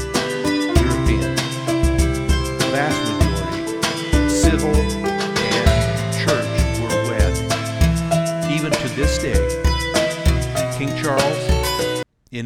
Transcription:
0.00 1.80 G3 medium
0.00 0.82 D4 medium
0.00 0.17 E4 medium
0.00 0.14 G4 medium
0.00 0.43 B4 medium
0.00 shaker soft
0.14 0.46 B3 medium
0.14 1.06 G4 medium
0.14 snare medium
0.14 shaker medium
0.30 shaker soft
0.44 0.69 D4 medium
0.44 0.76 B4 medium
0.44 shaker soft
0.61 shaker soft
0.69 0.76 F4 medium
0.75 3.21 C3 medium
0.75 1.66 E4 medium
0.75 1.36 C5 medium
0.75 1.05 E5 loud
0.75 kick loud
0.75 shaker medium
0.90 shaker soft
1.06 1.68 E4 medium
1.06 kick medium
1.06 shaker soft
1.22 1.51 C5 medium
1.22 shaker soft
1.37 2.29 C5 medium
1.37 snare loud
1.37 shaker medium
1.52 shaker soft
1.67 2.62 E4 medium
1.67 2.60 E4 medium
1.67 1.83 D5 medium
1.67 shaker medium
1.83 kick medium
1.83 shaker medium
1.99 4.43 G3 medium
1.99 kick medium
1.99 shaker medium
2.14 shaker soft
2.29 2.58 C5 medium
2.29 2.89 C5 medium
2.29 kick medium
2.29 shaker soft
2.45 shaker soft
2.59 2.91 C4 medium
2.59 3.51 E4 medium
2.59 snare loud
2.59 shaker medium
2.75 shaker soft
2.89 3.22 D4 medium
2.89 3.21 C5 medium
2.89 shaker soft
3.06 shaker soft
3.20 6.71 E3 medium
3.20 4.15 E4 medium
3.20 3.81 B4 medium
3.20 3.50 E5 medium
3.20 kick loud
3.20 shaker medium
3.36 shaker medium
3.52 4.13 G4 medium
3.52 snare soft
3.67 3.96 A4 medium
3.67 shaker medium
3.82 4.74 B4 medium
3.82 snare loud
3.82 shaker medium
3.97 shaker medium
4.13 4.45 D4 medium
4.13 5.05 G4 medium
4.13 4.28 B4 medium
4.13 kick medium
4.13 shaker medium
4.29 shaker medium
4.43 6.61 G3 medium
4.43 5.07 E4 loud
4.43 kick loud
4.43 shaker medium
4.59 shaker medium
4.74 5.04 A4 medium
4.74 5.35 B4 medium
4.74 kick medium
4.74 shaker medium
4.89 shaker medium
5.04 5.47 G4 medium
5.04 6.27 G4 medium
5.20 snare medium
5.36 5.50 B4 medium
5.36 5.73 B4 medium
5.36 snare medium
5.51 snare medium
5.66 7.87 A2 medium
5.66 6.29 E5 medium
5.66 kick loud
5.66 crash loud
5.81 shaker medium
5.97 6.89 C4 medium
5.97 shaker soft
6.12 shaker medium
6.28 7.50 E4 medium
6.28 6.91 D5 medium
6.28 snare loud
6.28 shaker medium
6.42 shaker medium
6.58 7.20 A4 medium
6.58 kick medium
6.58 shaker medium
6.74 shaker medium
6.90 7.87 C4 medium
6.90 7.53 C5 medium
6.90 shaker medium
7.05 shaker soft
7.19 9.64 A4 medium
7.19 kick medium
7.19 shaker soft
7.35 shaker medium
7.50 8.45 E4 medium
7.50 7.93 E5 medium
7.50 snare loud
7.50 shaker medium
7.65 shaker medium
7.81 8.11 E3 medium
7.81 kick loud
7.96 shaker medium
8.11 10.33 E3 medium
8.11 8.74 E5 medium
8.11 shaker medium
8.26 shaker medium
8.42 9.34 D4 medium
8.42 shaker soft
8.58 shaker medium
8.71 9.94 E4 medium
8.71 9.04 D5 loud
8.71 snare loud
8.71 shaker medium
8.87 shaker medium
9.01 9.34 C5 medium
9.01 kick medium
9.01 shaker medium
9.19 shaker medium
9.33 9.97 B4 medium
9.33 kick medium
9.33 shaker medium
9.50 shaker soft
9.64 11.48 B4 medium
9.64 kick medium
9.80 shaker soft
9.94 10.32 E4 medium
9.94 10.38 D#5 medium
9.94 snare loud
9.94 shaker medium
10.10 shaker medium
10.25 10.55 B2 medium
10.25 kick loud
10.42 shaker soft
10.55 12.03 B2 medium
10.55 11.19 D#5 medium
10.55 shaker medium
10.72 shaker medium
10.87 11.77 D#4 medium
11.03 shaker medium
11.17 12.03 F#4 medium
11.17 11.81 C#5 medium
11.17 snare loud
11.17 shaker medium
11.33 shaker medium
11.49 11.63 A4 medium
11.49 kick medium
11.63 12.03 B4 medium
11.63 shaker medium
11.79 12.03 D#4 medium
11.79 12.03 B4 medium
11.79 shaker medium
11.96 shaker medium

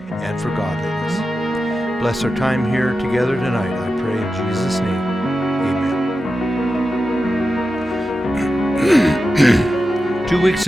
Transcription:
0.00 0.11 F#3 soft
0.00 0.14 B3 soft
0.00 0.14 F#4 soft
0.00 0.14 D#5 soft
0.10 2.17 G#2 soft
0.10 1.20 D#3 medium
0.10 2.17 D#4 soft
0.10 2.17 G#4 soft
0.10 6.20 A#4 soft
0.10 2.18 A#4 soft
0.29 0.58 G#4 soft
0.47 0.76 A#3 soft
0.66 0.94 D#5 soft
0.84 1.12 G#4 soft
1.01 1.29 A#3 soft
1.19 1.47 D#3 soft
1.19 2.22 A#3 medium
1.36 1.64 G#4 soft
1.53 1.81 A#3 soft
1.70 1.98 D#5 soft
1.87 2.14 G#4 soft
2.04 2.21 A#3 soft
2.20 4.17 D#2 soft
2.20 3.23 G#3 medium
2.20 6.25 C#4 soft
2.20 4.17 F#4 soft
2.20 4.22 F#4 soft
2.37 2.64 F#4 soft
2.54 2.81 A#3 soft
2.71 2.98 D#5 soft
2.88 3.15 F#4 soft
3.04 3.31 A#3 soft
3.21 3.48 A#2 soft
3.21 3.86 F#3 medium
3.37 3.64 F#4 soft
3.55 3.81 A#3 soft
3.71 3.98 D#5 soft
3.87 4.23 A#3 medium
3.87 4.14 F#4 soft
4.05 4.21 A#3 soft
4.21 6.20 F#2 medium
4.21 5.26 F#3 medium
4.21 6.20 E4 soft
4.21 6.25 E4 soft
4.39 4.66 F#4 soft
4.55 4.83 A#3 soft
4.74 5.01 E5 soft
4.91 5.18 F#4 soft
5.07 5.35 A#3 soft
5.25 5.52 C#3 soft
5.25 6.24 C#4 medium
5.42 5.68 F#4 soft
5.59 5.85 A#3 soft
5.75 6.01 E5 soft
5.91 6.18 F#4 soft
6.08 6.24 A#3 soft
6.25 8.19 B1 medium
6.25 10.63 F#3 medium
6.25 7.25 B3 medium
6.25 8.25 D#4 medium
6.25 8.24 D#4 soft
6.25 8.24 A#4 soft
6.41 6.68 F#4 medium
6.57 6.84 A#3 soft
6.74 7.01 D#5 soft
6.92 7.18 F#4 soft
7.07 7.34 A#3 soft
7.24 7.50 F#2 soft
7.24 7.90 A#3 medium
7.40 7.67 F#4 soft
7.57 7.83 A#3 soft
7.74 8.00 D#5 soft
7.91 8.17 F#4 medium
8.08 8.24 A#3 soft
8.23 10.20 C#2 medium
8.23 10.63 G#3 medium
8.23 10.63 C#4 soft
8.23 8.91 C#4 medium
8.23 10.63 F#4 medium
8.42 8.67 F#4 soft
8.58 8.84 G#3 soft
8.74 9.00 C#5 soft
8.90 9.24 D#4 medium
8.90 9.17 F#4 soft
9.07 9.33 G#3 medium
9.22 9.50 G#2 medium
9.22 10.23 F4 medium
9.40 9.66 F#4 medium
9.56 9.83 G#3 soft
9.73 10.00 C#5 soft
9.90 10.17 F#4 medium
10.07 10.34 G#3 soft
10.24 10.63 C#2 medium
10.24 10.63 F#4 loud
10.41 10.63 F#4 medium
10.57 10.63 G#3 medium

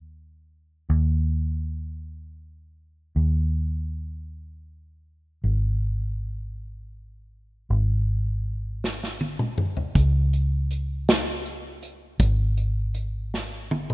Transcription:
0.00 0.86 D#2 medium
0.90 3.12 D#2 medium
3.16 5.41 D#2 medium
5.44 7.66 G#1 medium
7.70 9.91 G#1 medium
8.84 snare soft
9.03 snare soft
9.21 high tom medium
9.39 mid tom medium
9.58 mid tom medium
9.77 floor tom medium
9.95 12.16 C#2 loud
9.95 kick medium
9.95 closed hi-hat medium
10.33 closed hi-hat soft
10.71 closed hi-hat medium
11.09 snare loud
11.09 closed hi-hat medium
11.46 closed hi-hat soft
11.83 closed hi-hat medium
12.19 13.94 G#1 loud
12.19 kick loud
12.19 closed hi-hat medium
12.57 closed hi-hat soft
12.95 closed hi-hat medium
13.34 snare soft
13.71 high tom medium
13.90 mid tom medium

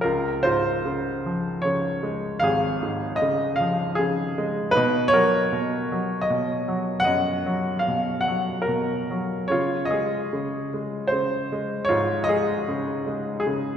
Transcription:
0.01 2.39 C#2 medium
0.01 0.43 F4 medium
0.01 0.40 A#4 medium
0.43 2.00 G#2 soft
0.43 1.61 F4 medium
0.43 1.67 C5 medium
0.85 1.64 C#3 soft
1.26 2.77 F3 soft
1.62 3.16 C#3 soft
1.62 2.37 C#5 medium
2.03 3.55 G#3 medium
2.40 4.70 G#1 medium
2.40 3.21 F5 medium
2.44 3.56 G#4 medium
2.83 4.33 G#2 soft
3.16 3.58 D#5 medium
3.22 3.98 C#3 medium
3.56 3.97 F5 medium
3.60 4.71 F3 soft
3.95 4.72 C#3 medium
3.95 4.69 G#4 medium
4.38 4.74 G#3 medium
4.71 5.86 D#4 medium
4.71 5.08 B4 loud
4.77 5.51 B2 medium
5.08 6.29 C#5 loud
5.14 5.90 F#3 medium
5.14 6.24 A#4 medium
5.52 6.29 B2 medium
5.92 6.67 F#3 soft
6.22 6.99 D#5 medium
6.30 7.83 B2 medium
6.68 7.45 F#3 medium
7.00 7.85 F#5 loud
7.04 9.46 F#2 medium
7.04 8.22 D#5 medium
7.46 8.26 F#3 soft
7.79 8.20 F5 medium
7.88 8.67 B2 soft
8.21 8.66 F#5 medium
8.28 9.09 F#3 soft
8.62 9.43 A#4 medium
8.68 9.48 B2 soft
9.11 9.50 F#3 soft
9.48 10.31 C#3 medium
9.48 10.68 F4 medium
9.48 9.91 C#5 medium
9.85 11.04 D#5 medium
9.91 10.72 G#3 soft
9.91 11.07 G#4 medium
10.33 11.11 C#3 soft
10.74 11.51 G#3 soft
11.07 11.84 C5 medium
11.12 12.64 C#3 soft
11.52 12.28 G#3 medium
11.85 12.23 C#5 medium
11.89 13.76 G#2 medium
11.89 13.02 F4 medium
12.24 13.46 D#5 loud
12.29 13.05 G#3 soft
12.29 13.38 G#4 medium
12.68 13.45 C#3 medium
13.07 13.76 G#3 soft
13.40 13.76 G#4 medium
13.47 13.76 C#3 medium

